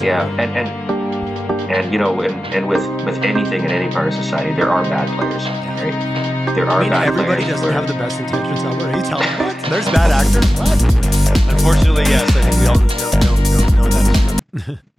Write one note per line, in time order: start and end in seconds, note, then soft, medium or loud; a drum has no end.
0.00 2.48 G2 medium
0.00 2.48 D3 medium
0.00 2.48 A#3 medium
0.20 closed hi-hat medium
0.42 closed hi-hat medium
0.56 closed hi-hat medium
0.66 closed hi-hat medium
0.89 1.46 G3 medium
0.89 1.46 A#3 medium
0.89 1.46 D4 medium
0.89 1.46 G4 medium
0.89 closed hi-hat medium
1.03 closed hi-hat medium
1.12 closed hi-hat medium
1.26 closed hi-hat soft
1.36 closed hi-hat medium
1.49 1.65 G3 medium
1.49 1.65 A#3 medium
1.49 1.65 D4 medium
1.49 1.65 G4 loud
1.59 closed hi-hat medium
1.73 snare soft
1.82 closed hi-hat medium
1.96 closed hi-hat medium
2.05 closed hi-hat medium
2.19 closed hi-hat soft
2.28 closed hi-hat medium
2.42 snare soft
2.42 closed hi-hat medium
2.52 9.92 C3 medium
2.52 6.20 G3 medium
2.52 9.92 D#4 medium
2.52 closed hi-hat medium
2.75 3.32 C4 medium
2.75 3.32 D#4 medium
2.75 3.32 G4 medium
2.75 3.32 C5 medium
2.75 closed hi-hat medium
2.89 closed hi-hat medium
2.99 closed hi-hat medium
3.12 closed hi-hat soft
3.21 snare soft
3.21 closed hi-hat medium
3.35 3.51 C4 loud
3.35 3.51 D#4 medium
3.35 3.51 G4 medium
3.35 3.51 C5 loud
3.35 closed hi-hat medium
3.45 closed hi-hat medium
3.59 closed hi-hat soft
3.68 snare soft
3.68 closed hi-hat medium
3.82 closed hi-hat medium
3.91 closed hi-hat medium
4.16 closed hi-hat medium
4.28 closed hi-hat medium
4.38 closed hi-hat medium
4.61 5.18 C4 medium
4.61 5.18 D#4 medium
4.61 5.18 G4 medium
4.61 5.18 C5 medium
4.61 closed hi-hat medium
4.75 closed hi-hat medium
4.84 closed hi-hat medium
4.98 closed hi-hat soft
5.07 closed hi-hat medium
5.21 5.37 C4 medium
5.21 5.37 D#4 medium
5.21 5.37 G4 medium
5.21 5.37 C5 loud
5.21 closed hi-hat medium
5.31 closed hi-hat medium
5.45 snare medium
5.45 closed hi-hat soft
5.54 closed hi-hat medium
5.68 closed hi-hat medium
5.77 closed hi-hat medium
5.91 closed hi-hat soft
6.01 closed hi-hat medium
6.15 snare soft
6.15 closed hi-hat medium
6.24 9.92 F3 medium
6.24 closed hi-hat medium
6.47 7.04 C4 medium
6.47 7.04 D#4 medium
6.47 7.04 G4 medium
6.47 7.04 C5 medium
6.47 closed hi-hat medium
6.61 closed hi-hat medium
6.70 closed hi-hat medium
6.84 closed hi-hat soft
6.94 snare soft
6.94 closed hi-hat medium
7.07 7.23 C4 loud
7.07 7.23 D#4 medium
7.07 7.23 G4 medium
7.07 7.23 C5 loud
7.07 closed hi-hat medium
7.17 closed hi-hat medium
7.31 closed hi-hat soft
7.40 snare soft
7.40 closed hi-hat medium
7.54 closed hi-hat medium
7.63 closed hi-hat medium
7.87 closed hi-hat medium
8.01 closed hi-hat medium
8.10 closed hi-hat medium
8.24 closed hi-hat soft
8.33 8.90 C4 medium
8.33 8.90 D#4 medium
8.33 8.90 G4 medium
8.33 8.90 C5 medium
8.33 closed hi-hat medium
8.47 closed hi-hat medium
8.56 closed hi-hat medium
8.70 closed hi-hat soft
8.80 closed hi-hat medium
8.93 9.09 C4 loud
8.93 9.09 D#4 medium
8.93 9.09 G4 medium
8.93 9.09 C5 loud
8.93 closed hi-hat medium
9.03 closed hi-hat medium
9.17 snare medium
9.17 closed hi-hat medium
9.26 snare loud
9.26 closed hi-hat medium
9.40 9.49 C4 medium
9.40 9.49 D#4 medium
9.40 9.49 G4 medium
9.40 9.49 D5 loud
9.40 closed hi-hat medium
9.40 closed hi-hat soft
9.49 closed hi-hat medium
9.63 snare loud
9.63 closed hi-hat soft
9.63 closed hi-hat medium
9.72 snare loud
9.72 closed hi-hat medium
9.86 snare medium
9.86 closed hi-hat medium
9.96 10.41 G1 loud
9.96 14.39 G3 medium
9.96 13.64 D4 medium
9.96 14.39 A#4 medium
9.96 kick loud
9.96 closed hi-hat medium
9.96 crash loud
9.96 shaker soft
10.10 shaker soft
10.19 closed hi-hat medium
10.19 open hi-hat loud
10.19 shaker medium
10.33 closed hi-hat medium
10.33 shaker soft
10.42 10.64 G1 loud
10.42 kick loud
10.42 snare loud
10.42 closed hi-hat medium
10.42 shaker soft
10.56 closed hi-hat medium
10.56 shaker soft
10.65 10.77 G1 loud
10.65 snare soft
10.65 closed hi-hat medium
10.65 open hi-hat loud
10.65 shaker medium
10.80 11.01 A#1 loud
10.80 closed hi-hat medium
10.80 shaker soft
10.89 kick loud
10.89 closed hi-hat medium
10.89 shaker soft
11.03 11.47 G1 loud
11.03 closed hi-hat medium
11.03 closed hi-hat soft
11.03 shaker soft
11.12 snare soft
11.12 closed hi-hat medium
11.12 open hi-hat loud
11.12 shaker medium
11.26 closed hi-hat medium
11.26 shaker soft
11.35 kick loud
11.35 snare loud
11.35 closed hi-hat medium
11.35 shaker soft
11.49 11.81 G1 loud
11.49 shaker soft
11.58 closed hi-hat medium
11.58 open hi-hat loud
11.58 shaker medium
11.73 closed hi-hat medium
11.73 shaker soft
11.82 11.94 G1 medium
11.82 kick loud
11.82 closed hi-hat medium
11.82 shaker soft
11.96 12.17 G1 loud
11.96 closed hi-hat soft
11.96 shaker soft
12.05 closed hi-hat medium
12.05 open hi-hat loud
12.05 shaker medium
12.19 closed hi-hat medium
12.19 shaker soft
12.28 kick loud
12.28 snare loud
12.28 closed hi-hat medium
12.28 shaker soft
12.42 12.74 A#1 loud
12.42 closed hi-hat soft
12.42 shaker soft
12.52 closed hi-hat medium
12.52 open hi-hat loud
12.52 shaker medium
12.66 closed hi-hat medium
12.66 shaker soft
12.74 12.87 G1 medium
12.74 kick loud
12.74 closed hi-hat medium
12.74 shaker soft
12.89 snare medium
12.89 closed hi-hat medium
12.89 shaker soft
12.98 closed hi-hat medium
12.98 open hi-hat loud
12.98 shaker medium
13.12 13.56 G1 medium
13.12 closed hi-hat medium
13.12 shaker soft
13.21 kick loud
13.21 snare loud
13.21 closed hi-hat medium
13.21 shaker soft
13.36 closed hi-hat soft
13.36 shaker soft
13.45 closed hi-hat medium
13.45 open hi-hat loud
13.45 shaker medium
13.59 13.67 G1 loud
13.59 snare soft
13.59 closed hi-hat medium
13.59 shaker soft
13.68 14.13 G1 loud
13.68 14.39 C4 medium
13.68 kick loud
13.68 closed hi-hat medium
13.68 shaker soft
13.83 shaker soft
13.91 closed hi-hat medium
13.91 open hi-hat loud
13.91 shaker medium
14.05 closed hi-hat medium
14.05 shaker soft
14.14 14.36 G1 medium
14.14 kick loud
14.14 snare loud
14.14 closed hi-hat medium
14.14 shaker soft
14.29 closed hi-hat medium
14.29 shaker soft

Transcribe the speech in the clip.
Yeah, and and and you know, and and with with anything in any part of society, there are bad players, yeah. right? There are. I mean, everybody doesn't where, have the best intentions, Albert. Are you telling what? There's bad actors. What? Unfortunately, yes. I think we all know know know know that is true.